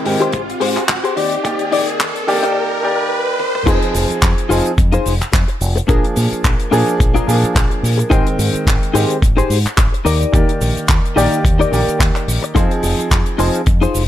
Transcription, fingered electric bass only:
0.06 0.15 G#2 medium
0.33 0.52 G#1 medium
0.61 0.76 G#2 medium
0.77 muted fingered electric bass stroke soft
0.89 0.99 G#1 medium
1.17 1.35 D#2 medium
1.45 1.54 D#2 medium
1.72 1.82 A#1 medium
2.00 2.10 D#2 loud
2.28 2.37 A#1 medium
3.67 3.76 F2 medium
3.95 4.04 F1 medium
4.10 muted fingered electric bass stroke soft
4.22 4.32 F2 loud
4.50 4.60 F1 medium
4.78 4.96 F2 medium
5.06 5.21 F1 medium
5.21 muted fingered electric bass stroke soft
5.33 5.43 F2 medium
5.61 5.79 F1 medium
5.89 5.98 A#1 medium
6.17 6.26 A#2 medium
6.32 muted fingered electric bass stroke soft
6.45 6.54 A#1 loud
6.72 6.82 A#2 medium
7.00 7.18 A#1 medium
7.28 7.43 A#2 medium
7.43 muted fingered electric bass stroke soft
7.56 7.65 A#1 loud
7.83 8.02 A#2 medium
8.11 8.21 G#1 loud
8.39 8.48 G#2 medium
8.54 muted fingered electric bass stroke soft
8.67 8.76 G#1 loud
8.94 9.04 G#2 medium
9.22 9.41 G#1 medium
9.50 9.65 G#2 medium
9.65 muted fingered electric bass stroke soft
9.78 9.87 G#1 medium
10.05 10.24 D#2 medium
10.34 10.43 D#2 loud
10.61 10.71 A#1 medium
10.77 muted fingered electric bass stroke soft
10.89 10.99 D#2 loud
11.17 11.26 A#1 medium
11.45 11.63 D#2 medium
11.72 11.82 A#1 medium
11.88 muted fingered electric bass stroke soft
12.00 12.10 D#2 medium
12.28 12.37 A#1 medium
12.56 12.65 F2 medium
12.83 12.93 F1 medium
12.99 muted fingered electric bass stroke soft
13.11 13.21 F2 loud
13.39 13.49 F1 medium
13.67 13.85 F2 medium
13.95 14.07 F1 medium

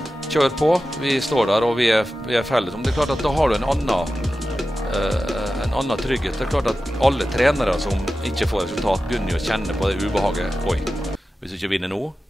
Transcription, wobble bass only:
2.85 3.01 D#1 medium
3.19 4.05 D#1 loud
4.07 4.58 A#1 loud
4.59 5.20 D#1 loud
5.20 5.45 D1 loud
5.46 5.62 F#1 loud
5.64 5.80 D#1 medium
5.98 6.84 D#1 loud
6.86 7.37 A#1 loud
7.38 7.54 C#2 loud
7.55 8.06 D#1 medium
8.08 8.41 D#2 loud
8.43 8.59 D#1 medium
8.78 9.63 D#1 loud
9.65 10.16 A#1 medium
10.17 10.78 D#1 loud
10.78 11.03 D1 loud
11.04 11.15 F#1 loud

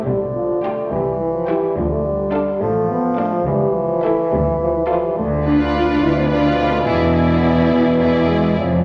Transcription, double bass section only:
0.06 0.75 B1 medium
0.92 1.61 C2 medium
1.77 2.45 D2 medium
2.62 3.31 A1 medium
3.47 4.16 C#2 medium
4.33 5.01 D2 medium
5.18 5.93 D2 medium
6.03 6.77 D2 medium
6.87 7.62 E1 medium
7.72 8.48 E1 medium
8.59 8.84 F1 medium

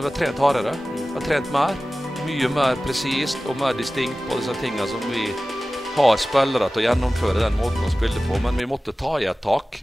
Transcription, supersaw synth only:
0.00 0.11 E3 medium
0.00 0.11 G3 medium
0.00 0.11 B3 medium
0.00 0.11 G4 medium
0.00 0.11 D5 medium
0.14 0.47 E3 medium
0.14 0.47 G3 medium
0.14 0.47 B3 medium
0.14 0.47 G4 medium
0.14 0.47 B4 loud
0.49 0.82 E3 medium
0.49 0.82 G3 medium
0.49 0.82 B3 medium
0.49 0.82 G4 medium
0.49 0.82 A4 medium
0.85 1.18 E3 loud
0.85 1.18 G3 medium
0.85 1.18 B3 medium
0.85 1.18 G4 medium
0.85 1.18 B4 loud
1.21 1.54 D3 medium
1.21 1.54 F#3 medium
1.21 1.54 B3 medium
1.21 1.54 F#4 medium
1.21 1.54 B4 loud
1.56 2.01 D3 medium
1.56 2.01 F#3 medium
1.56 2.01 B3 medium
1.56 2.01 F#4 medium
1.56 2.01 D5 medium
2.04 2.37 D3 loud
2.04 2.37 F#3 medium
2.04 2.37 B3 medium
2.04 2.37 F#4 medium
2.04 2.37 B4 loud
2.40 2.73 D3 medium
2.40 2.73 F#3 medium
2.40 2.73 B3 medium
2.40 2.73 F#4 medium
2.40 2.73 A4 medium
2.76 3.08 D3 medium
2.76 3.08 F#3 medium
2.76 3.08 B3 medium
2.76 3.08 F#4 medium
2.76 3.08 B4 loud
3.11 3.44 E3 medium
3.11 3.44 G3 medium
3.11 3.44 C4 medium
3.11 3.44 G4 medium
3.11 3.44 C5 loud
3.47 3.92 E3 medium
3.47 3.92 G3 medium
3.47 3.92 C4 medium
3.47 3.92 G4 medium
3.47 3.92 D5 medium
3.95 4.27 E3 medium
3.95 4.27 G3 medium
3.95 4.27 C4 medium
3.95 4.27 G4 medium
3.95 4.27 C5 loud
4.30 4.63 E3 medium
4.30 4.63 G3 medium
4.30 4.63 C4 medium
4.30 4.63 G4 medium
4.30 4.63 A4 medium
4.66 4.99 E3 medium
4.66 4.99 G3 medium
4.66 4.99 C4 medium
4.66 4.99 G4 medium
4.66 4.99 C5 loud
5.02 5.35 D3 medium
5.02 5.35 G3 medium
5.02 5.35 B3 medium
5.02 5.35 G4 medium
5.02 5.35 B4 loud
5.37 5.82 D3 medium
5.37 5.82 G3 medium
5.37 5.82 B3 medium
5.37 5.82 G4 medium
5.37 5.82 D5 medium
5.85 6.18 D3 loud
5.85 6.18 G3 medium
5.85 6.18 B3 medium
5.85 6.18 G4 medium
5.85 6.18 B4 loud
6.21 6.42 D3 medium
6.21 6.42 G3 medium
6.21 6.42 B3 medium
6.21 6.42 G4 medium
6.21 6.42 A4 loud
6.92 7.25 E3 medium
6.92 7.25 G3 medium
6.92 7.25 B3 medium
6.92 7.25 G4 medium
6.92 7.25 B4 loud
7.28 7.73 E3 medium
7.28 7.73 G3 medium
7.28 7.73 B3 medium
7.28 7.73 G4 medium
7.28 7.73 D5 medium
7.76 8.08 E3 loud
7.76 8.08 G3 medium
7.76 8.08 B3 medium
7.76 8.08 G4 medium
7.76 8.08 B4 loud
8.11 8.44 E3 medium
8.11 8.44 G3 medium
8.11 8.44 B3 medium
8.11 8.44 G4 medium
8.11 8.44 A4 medium
8.47 8.60 E3 medium
8.47 8.60 G3 medium
8.47 8.60 B3 medium
8.47 8.60 G4 medium
8.47 8.60 B4 loud

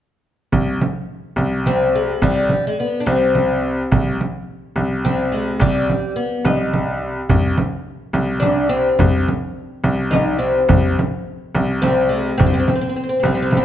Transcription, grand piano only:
0.52 0.77 C2 medium
1.36 2.10 C2 medium
2.22 2.46 C2 medium
3.07 3.80 C2 medium
3.92 4.16 C2 medium
4.76 5.49 C2 medium
5.59 5.85 C2 medium
6.45 7.18 C2 medium
7.30 7.54 C2 medium
8.13 8.87 C2 medium
8.99 9.24 C2 medium
9.84 10.57 C2 medium
10.69 10.93 C2 medium
11.54 12.27 C2 medium
12.39 12.63 C2 medium
13.23 13.64 C2 medium

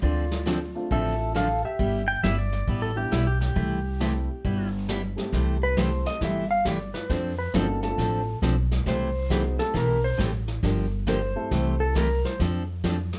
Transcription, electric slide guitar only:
0.03 0.87 F4 medium
0.03 0.87 D5 medium
0.92 1.32 A4 medium
0.92 1.35 E5 loud
1.36 1.62 A4 medium
1.36 1.65 F5 medium
1.65 2.05 G4 medium
1.65 2.06 E5 medium
5.63 5.77 B4 medium
5.80 6.07 C5 medium
6.07 6.21 D#5 medium
6.25 6.50 E5 medium
6.51 6.65 F5 loud
6.68 6.95 D5 medium
6.94 7.12 B4 medium
7.12 7.38 C5 medium
7.39 7.53 B4 medium
7.56 7.82 A4 medium
7.83 8.38 A4 medium
8.88 9.56 C5 medium
9.59 9.74 A4 medium
9.77 10.04 A#4 medium
10.04 10.19 C5 loud
11.09 11.77 C5 medium
11.80 11.95 A4 medium
11.97 12.24 A#4 medium
12.25 12.40 C5 medium

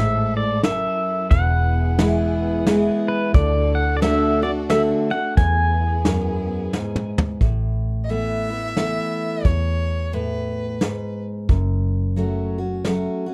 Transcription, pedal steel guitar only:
0.00 0.36 E5 medium
0.37 0.64 D5 medium
0.64 1.28 E5 medium
1.31 3.13 F#5 loud
3.08 3.33 B4 medium
3.34 3.77 D5 loud
3.75 3.95 F#5 loud
3.97 4.02 D5 medium
4.02 4.43 E5 loud
4.43 4.50 D5 loud
4.70 4.81 E5 loud
5.11 5.37 F#5 loud
5.37 7.10 G#5 loud

